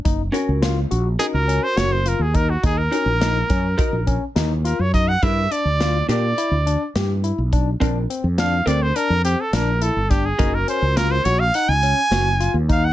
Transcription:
0.05 F#1 D#4, kick, closed hi-hat
0.32 C#4 F#4 A#4, closed hi-hat
0.49 C#2
0.62 F4, snare, closed hi-hat
0.91 A#1 F#4, closed hi-hat
1.19 C#4 D#4 F#4 G#4 A#4, closed hi-hat
1.34 C#2 A#4
1.48 C#4, closed hi-hat
1.63 C5
1.76 F#1 F#4 C#5, snare, closed hi-hat
1.92 C5
2.06 F4 A#4, closed hi-hat
2.19 D#2 G#4
2.34 D#4 A#4, kick, closed hi-hat
2.50 F#4
2.63 D#2 D#4 G#4, kick, closed hi-hat
2.78 A#4
2.91 C#4 D#4 F#4 A#4, closed hi-hat
3.06 A#1
3.21 D#4, snare, closed hi-hat
3.50 F#2 C#4, kick, snare, closed hi-hat
3.78 D#4 F#4 A#4, kick, closed hi-hat
3.93 A#1
4.07 C#4, kick, closed hi-hat
4.35 D#2 D#4, snare, closed hi-hat
4.64 F4 A#4, closed hi-hat
4.79 F#2 C#5
4.93 D#4 D#5, kick, closed hi-hat
5.08 F#5
5.23 G2 D4 E4 G4 A#4 E5, kick, closed hi-hat
5.51 D4 D5, closed hi-hat
5.65 D2
5.80 F4, snare, closed hi-hat
6.08 A#2 D4 G4 A#4 D5, snare, closed hi-hat
6.38 E4, closed hi-hat
6.51 D2
6.66 D4, closed hi-hat
6.95 G2 G4, snare, closed hi-hat
7.24 E4, closed hi-hat
7.38 B1
7.52 D4, kick, closed hi-hat
7.80 A#1 C4 D4 A#4, kick, closed hi-hat
8.10 C4, closed hi-hat
8.24 F2
8.38 D4 F5, snare, closed hi-hat
8.66 D2 C4 D4 A#4 D5, closed hi-hat
8.82 C5
8.96 D4 A#4, closed hi-hat
9.10 F2
9.25 C4 G4, closed hi-hat
9.41 A4
9.53 A#1 D4 A#4, snare, closed hi-hat
9.81 E4 A4, closed hi-hat
9.96 G1
10.10 D4 G4, kick, snare, closed hi-hat
10.26 G#4
10.38 F#1 C#4 D#4 F#4 A#4, kick, closed hi-hat
10.55 A#4
10.68 C#4 C5, closed hi-hat
10.82 C#2
10.97 F4 A#4, snare, closed hi-hat
11.11 C5
11.24 A#1 F#4 C#5, closed hi-hat
11.40 F5
11.54 D#4 F#5, closed hi-hat
11.68 C#2 G#5
11.83 C#4, closed hi-hat
12.11 F#1 F#4, snare, closed hi-hat
12.40 F4, closed hi-hat
12.54 D#2
12.69 D#4 F5, kick, closed hi-hat
12.85 F#5

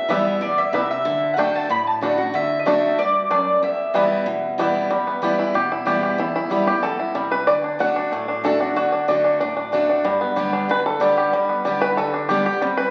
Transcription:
Already playing: E2
0.08 E3 G3 B3 E4 E5
0.41 B2 D5
0.58 E5
0.73 C3 G3 B3 E4 E5
0.91 E5
1.05 D3
1.34 D3 A3 F#5
1.38 A3 D4 F#4 G5
1.56 A5
1.69 A2 B5
1.87 A5
2.01 D3 A3 D4 F#4 F#5
2.18 D4 F#4
2.34 D3 E5
2.59 D#5
2.66 D3 A3 D4 F#4 E5
2.99 G2 D5
3.30 F#2 A3 D4 D5
3.63 E2 E5
3.94 E3 G3 B3 E4
4.26 B2
4.58 E3 G3 B3 E4
4.90 E2 G3
5.07 B3
5.22 E3 G3 B3 E4 G4
5.39 E4
5.54 B2 G4
5.72 E4
5.85 E3 G3 B3 E4 G4
6.03 G4
6.18 E2 E4
6.36 E4
6.50 E3 G3 B3 E4
6.67 B3 E4 G4
6.83 B2 A4
6.99 E4
7.15 C3 G3
7.31 B4
7.47 D3 D5
7.64 D4
7.79 D3 A3 D4 F#4 F#5
7.96 D4
8.12 A2 A3
8.28 D4
8.44 D3 A3 D4 F#4 A4
8.60 D4 F#4
8.76 D3 F#4
8.92 D4
9.08 D3 A3 D4 F#4 D5
9.24 D4
9.40 A2 D4
9.57 D4
9.72 D3 A3 D4 F#4
9.89 D4
10.04 G2 G3
10.21 B3
10.36 D3 G3 B3 G4
10.53 D4
10.69 D3 B4
10.86 A4
11.00 D3 G3 B3 G4
11.17 G4
11.33 G2 G3
11.49 B3
11.65 D3 G3 B3 G4
11.81 B4
11.97 D3 A4
12.14 D4
12.29 D3 G3 B3 G4
12.46 B3 G4
12.62 C3 G3
12.77 B4

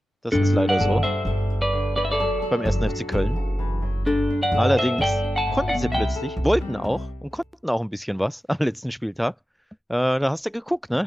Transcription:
0.32 G1 G2 D4 A4
0.57 D4
0.69 D5 F#5
0.79 G1 A4
1.03 G3 D4 C5 E5
1.25 G1 A4
1.50 muted nylon-string guitar stroke
1.62 B4 D5
1.73 D3
1.96 E3 B4 D5
2.05 E5
2.12 A4 D5
2.18 F#1 F#3 A4
2.42 A4
2.65 F#1 A4
2.89 D4 F#4
3.12 F#1 A4
3.36 F#4
3.59 E3
3.82 F#3
4.06 G1 G2 D4 A4, muted nylon-string guitar stroke
4.30 D4
4.42 D5 F#5
4.52 G1 A4
4.77 D4 C5 E5
4.98 G1 A4 D5 G5
5.24 D4
5.36 F#5 A5
5.46 A2
5.68 B2 D5 F#5
5.91 C2 C3 E4 E5 G5
6.15 A4
6.37 C2
6.60 G3 C4
6.84 C2 E4
7.08 C4
7.30 G2 A4
7.53 E4

